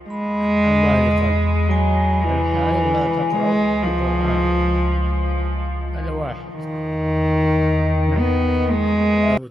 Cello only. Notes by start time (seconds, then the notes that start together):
0.08 G#3
1.68 F#3
2.24 E3
3.31 G#3
3.83 F3
6.55 D#3
8.18 B3
8.70 G#3